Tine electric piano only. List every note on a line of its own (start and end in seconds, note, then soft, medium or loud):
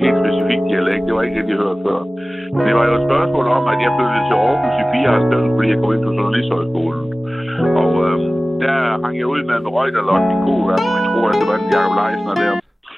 0.00 2.50 F#3 medium
0.00 2.51 C#4 medium
0.00 2.52 G#4 medium
0.05 2.53 A4 medium
0.05 2.54 E5 medium
2.53 5.03 C#3 medium
2.53 5.04 C#4 medium
2.53 5.05 F4 medium
2.59 5.06 B4 medium
2.59 4.62 D#5 medium
3.52 3.67 B5 medium
3.68 3.82 A5 medium
3.84 4.13 G#5 medium
4.15 4.31 G#5 medium
4.31 4.45 F#5 medium
4.47 4.62 F5 medium
4.64 5.06 D#5 medium
5.06 7.56 B2 medium
5.06 7.57 B3 medium
5.06 7.57 D#4 medium
5.11 7.58 A4 medium
5.11 7.59 C#5 medium
7.58 10.08 E3 medium
7.58 10.09 B3 medium
7.58 10.10 F#4 medium
7.64 10.11 G#4 medium
7.64 10.12 C#5 medium
10.10 12.60 F#3 medium
10.10 12.60 C#4 medium
10.10 12.60 E5 medium
10.16 12.60 A3 medium
10.16 12.60 G#5 medium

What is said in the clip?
helt specifik dialekt, det var ikke rigtig hørt før. Men det var jo et spørgsmål om, at jeg flyttede til Aarhus i 94, fordi jeg kom ind på Journalisthøjskolen. Og øhm, der hang jeg ud med, med Reuterlot, min på min trofaste mand, Jacob Leisner der.